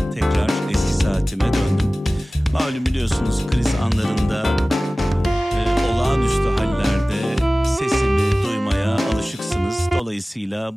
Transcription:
Already playing: tine electric piano D3 G3 C4 F4 C5
0.06 muted fingered electric bass stroke
0.20 fingered electric bass D2, tine electric piano D3 G3 C4 F4 A4, closed hi-hat
0.34 kick, closed hi-hat
0.48 tine electric piano D3 G3 C4 F4 A#4, snare, closed hi-hat
0.62 closed hi-hat
0.74 fingered electric bass F1, tine electric piano D3 G3 C4 F4 A#4, kick, open hi-hat
0.88 closed hi-hat
1.00 kick, closed hi-hat
1.14 fingered electric bass G1, closed hi-hat
1.27 closed hi-hat
1.40 fingered electric bass A#1, tine electric piano D3 G3 C4 F4 G4, kick, closed hi-hat
1.53 snare, closed hi-hat
1.67 fingered electric bass G2, closed hi-hat
1.80 kick, closed hi-hat
1.93 closed hi-hat
2.06 fingered electric bass F1, kick, closed hi-hat
2.19 muted fingered electric bass stroke, closed hi-hat
2.33 fingered electric bass D2, closed hi-hat
2.46 kick, closed hi-hat
2.60 snare, closed hi-hat
2.86 fingered electric bass F1, kick, closed hi-hat
3.00 closed hi-hat
3.11 tine electric piano D3 G3 C4 F4 A#4, kick, closed hi-hat
3.25 fingered electric bass G1, closed hi-hat
3.39 closed hi-hat
3.52 fingered electric bass A#1, kick, closed hi-hat
3.66 snare, closed hi-hat
3.80 fingered electric bass G2
3.92 kick, open hi-hat
4.04 tine electric piano D3 G3 C4 F4 G4, closed hi-hat
4.17 fingered electric bass F1, kick, closed hi-hat
4.33 muted fingered electric bass stroke
4.44 fingered electric bass D2, tine electric piano D3 G3 C4 F4 A#4, closed hi-hat
4.58 kick, closed hi-hat
4.70 tine electric piano D3 G3 C4 F4 A4, snare, closed hi-hat
4.85 closed hi-hat
4.98 fingered electric bass F1, tine electric piano D3 G3 C4 F4 A4, snare
5.12 floor tom
5.24 fingered electric bass G1, alto saxophone F4, kick, crash
5.51 fingered electric bass G1, closed hi-hat
5.65 fingered electric bass G1, alto saxophone F4, snare
5.77 snare, closed hi-hat
5.92 fingered electric bass F1
6.04 fingered electric bass A#1, tine electric piano D3 G3 C4 F4 A#4, alto saxophone G4, closed hi-hat
6.31 fingered electric bass G1, closed hi-hat
6.57 fingered electric bass F1, tine electric piano D3 G3 C4 F4 A#4, alto saxophone E4, kick, closed hi-hat
6.73 alto saxophone D4
6.84 fingered electric bass B1, snare, closed hi-hat
7.11 tine electric piano D3 G3 C4 F4 A#4, open hi-hat
7.23 tine electric piano D3 G3 C4 F4 G4
7.38 fingered electric bass C2, alto saxophone E4, kick, closed hi-hat
7.64 closed hi-hat
7.78 alto saxophone G4, muted fingered electric bass stroke
7.92 fingered electric bass C2, alto saxophone G4, snare, closed hi-hat
8.18 fingered electric bass G2, open hi-hat
8.32 kick
8.45 alto saxophone C4, closed hi-hat
8.71 fingered electric bass G2, alto saxophone D4, kick, closed hi-hat
8.85 alto saxophone E4
8.98 tine electric piano E3 A3 D4 G4 C5, snare, closed hi-hat
9.12 kick
9.26 open hi-hat
9.39 tine electric piano E3 A3 D4 G4 C5
9.51 fingered electric bass F2, alto saxophone F4, kick, closed hi-hat
9.78 fingered electric bass F2, closed hi-hat
9.91 fingered electric bass F2, alto saxophone F4

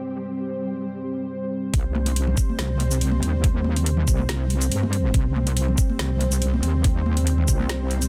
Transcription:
Already playing: synth texture G3 G4, analog synth pad G3 C4 C5
1.74 wobble bass C2, analog synth pad G3 C4 C5, kick, closed hi-hat
1.95 high conga
2.06 closed hi-hat, muted conga
2.16 closed hi-hat
2.27 low conga
2.37 kick, shaker
2.50 high conga
2.58 wobble bass C2, snare, closed hi-hat
2.80 closed hi-hat, muted conga
2.91 closed hi-hat, shaker
3.01 closed hi-hat
3.11 high conga
3.22 wobble bass D#2, closed hi-hat, muted conga
3.44 kick, closed hi-hat
3.64 high conga
3.76 closed hi-hat, muted conga
3.86 closed hi-hat
3.97 low conga
4.08 wobble bass C2, kick, shaker
4.19 high conga
4.29 snare, closed hi-hat
4.50 closed hi-hat
4.61 closed hi-hat, shaker
4.72 wobble bass G2, closed hi-hat
4.83 muted conga, high conga
4.93 closed hi-hat
5.14 wobble bass C2, kick, closed hi-hat
5.36 high conga
5.47 closed hi-hat, muted conga
5.57 closed hi-hat
5.68 low conga
5.78 kick, shaker
5.90 high conga
5.99 wobble bass C2, snare, closed hi-hat
6.20 closed hi-hat, muted conga
6.32 closed hi-hat, shaker
6.42 closed hi-hat
6.54 high conga
6.63 wobble bass D#2, closed hi-hat, muted conga
6.84 kick, closed hi-hat
7.06 high conga
7.17 closed hi-hat, muted conga
7.27 closed hi-hat
7.38 low conga
7.48 wobble bass C2, kick, shaker
7.60 high conga
7.69 snare, closed hi-hat
7.91 closed hi-hat
8.02 closed hi-hat, shaker

